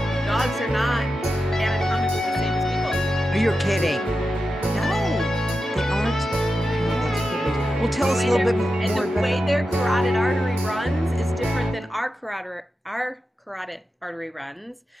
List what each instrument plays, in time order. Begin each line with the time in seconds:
Already playing: fingered electric bass A1, overdriven electric guitar A2 E3 A3 C#4 A4, twelve-string acoustic guitar B3 C#4 E4, tonewheel organ B3 C#4 E4 A4, lead electric guitar C#5
0.12 overdriven electric guitar A2 E3 A3 C#4 A4, twelve-string acoustic guitar B3 E4, upright piano A4 B4 C#5
0.26 overdriven electric guitar A3 C#4 A4
0.39 clean electric guitar E4, muted overdriven electric guitar stroke, tambourine
0.54 overdriven electric guitar A3 C#4 A4, clean electric guitar C#4
0.67 fingered electric bass C#2, overdriven electric guitar E3 A3 C#4 A4, twelve-string acoustic guitar B3 E4, clean electric guitar E4, upright piano A4 B4 C#5
0.82 overdriven electric guitar A3 C#4 A4
0.96 overdriven electric guitar E3 A3 C#4 A4, clean electric guitar C#4, tambourine
1.23 fingered electric bass F#1, overdriven electric guitar F#2 C#3 F#3 A3 C#4 F#4, tonewheel organ A3 C#4 F#4 A4, upright piano F#4 A4 C#5, tambourine
1.52 overdriven electric guitar F#3 A3 C#4 F#4, lead electric guitar E5
1.79 overdriven electric guitar F#2 C#3 F#3 A3 C#4, upright piano F#4 A4 C#5, lead electric guitar F#5
1.83 overdriven electric guitar F#4
1.94 overdriven electric guitar F#3 A3 C#4 F#4, tambourine
2.08 twelve-string acoustic guitar F#3 A3 C#4 F#4, muted overdriven electric guitar stroke, tambourine
2.22 overdriven electric guitar F#3 A3 C#4 F#4
2.35 fingered electric bass A1, overdriven electric guitar F#3 A3 C#4 F#4, upright piano F#4 A4 C#5, lead electric guitar F#5
2.50 overdriven electric guitar F#3 A3 C#4 F#4
2.64 overdriven electric guitar F#3 A3 C#4 F#4
2.91 fingered electric bass F#1, overdriven electric guitar F#2 C#3 F#3 A3 C#4, upright piano F#4 A4 C#5, lead electric guitar C#5, tambourine
2.96 overdriven electric guitar F#4
3.21 overdriven electric guitar F#3 A3 C#4 F#4
3.50 overdriven electric guitar F#2 C#3 F#3 A3 C#4 F#4, upright piano F#4 A4 B4
3.64 overdriven electric guitar F#3 A3 C#4 F#4, tambourine
3.77 twelve-string acoustic guitar F#3 A3 C#4 F#4, muted overdriven electric guitar stroke, tambourine
3.92 overdriven electric guitar F#3 A3 C#4 F#4
4.06 fingered electric bass G#1, overdriven electric guitar F#3 A3 C#4 F#4, upright piano F#4 A4 C#5
4.20 overdriven electric guitar F#3 A3 C#4 F#4
4.35 overdriven electric guitar F#3 A3 C#4 F#4
4.62 fingered electric bass A1, overdriven electric guitar A2 E3 A3 C#4 A4, tonewheel organ B3 C#4 E4 A4, twelve-string acoustic guitar B3 E4, upright piano A4 B4 C#5, tambourine
4.83 lead electric guitar D5
4.91 overdriven electric guitar E3 A3 C#4 A4, lead electric guitar E5
5.18 overdriven electric guitar A2 E3 A3 C#4 A4, twelve-string acoustic guitar B3 E4, upright piano A4 B4 C#5, lead electric guitar C#5
5.33 overdriven electric guitar A3 C#4 A4, tambourine
5.48 twelve-string acoustic guitar B3 C#4 E4, muted overdriven electric guitar stroke, tambourine
5.62 overdriven electric guitar A3 C#4 A4
5.75 fingered electric bass C#2, overdriven electric guitar E3 A3 C#4 A4, twelve-string acoustic guitar B3 E4, upright piano A4 B4 C#5, lead electric guitar B4
5.89 overdriven electric guitar A3 C#4 A4
6.04 overdriven electric guitar E3 A3 C#4 A4, twelve-string acoustic guitar B3 E4, lead electric guitar A4
6.31 fingered electric bass A1, overdriven electric guitar A2 E3 A3 C#4, twelve-string acoustic guitar B3 E4, upright piano A4 B4 C#5, tambourine
6.35 overdriven electric guitar A4
6.61 overdriven electric guitar E3 A3 C#4 A4, tambourine
6.87 overdriven electric guitar A2 E3, twelve-string acoustic guitar B3, upright piano A4 B4 C#5, tambourine
6.91 overdriven electric guitar A3 C#4 A4, twelve-string acoustic guitar E4, clean electric guitar A4
7.03 overdriven electric guitar A3 C#4 A4, clean electric guitar F#4
7.12 lead electric guitar G#4
7.17 twelve-string acoustic guitar B3 C#4 E4, clean electric guitar A4, muted overdriven electric guitar stroke, tambourine
7.32 overdriven electric guitar A3 C#4 A4, clean electric guitar A4
7.44 fingered electric bass C#2, overdriven electric guitar E3 A3, twelve-string acoustic guitar B3 E4, clean electric guitar F#4, upright piano A4 B4 C#5
7.48 overdriven electric guitar C#4 A4
7.60 overdriven electric guitar A3 C#4 A4, tambourine
7.72 overdriven electric guitar E3 A3, tonewheel organ G3 A3, twelve-string acoustic guitar B3 E4, clean electric guitar C#4
7.76 tonewheel organ B3, overdriven electric guitar C#4 A4
7.81 tonewheel organ C4 D4
7.87 tonewheel organ E4 F4
7.93 tonewheel organ G4 A4
7.99 fingered electric bass F#2, overdriven electric guitar F#2 C#3, upright piano F#4 A4, tonewheel organ B4 C5, tambourine
8.03 overdriven electric guitar F#3 A3 C#4 A4, tonewheel organ A3 C#4 F#4 A4, twelve-string acoustic guitar F#4, upright piano C#5, clean electric guitar E5
8.31 clean electric guitar F#5, tambourine
8.46 clean electric guitar E5
8.58 twelve-string acoustic guitar F#3 A3 C#4 F#4, upright piano F#4 A4 C#5, clean electric guitar B4
8.74 clean electric guitar C#5
8.87 clean electric guitar E5, tambourine
9.03 clean electric guitar C#5
9.14 fingered electric bass F#2, twelve-string acoustic guitar F#3 A3 C#4 F#4, upright piano F#4 A4 E5, clean electric guitar A4
9.32 clean electric guitar B4
9.47 clean electric guitar C#5
9.61 clean electric guitar B4
9.71 overdriven electric guitar F#2 C#3 F#3 A3 C#4, fingered electric bass F#2, upright piano F#4 A4 C#5, twelve-string acoustic guitar F#4, clean electric guitar F#4, tambourine
9.76 overdriven electric guitar A4
9.89 clean electric guitar A4
10.01 clean electric guitar A4, tambourine
10.28 twelve-string acoustic guitar F#3 A3 C#4 F#4, upright piano F#4 A4 C#5
10.57 twelve-string acoustic guitar F#3 A3 C#4 F#4, tambourine
10.85 fingered electric bass E2, twelve-string acoustic guitar F#3 A3 C#4 F#4, upright piano F#4 A4 C#5
11.14 twelve-string acoustic guitar F#3 A3 C#4 F#4
11.42 fingered electric bass A1, overdriven electric guitar A2 E3 A3 C#4 E4, tonewheel organ A3 C#4 E4 A4, upright piano E4 A4 C#5, clean electric guitar A4, tambourine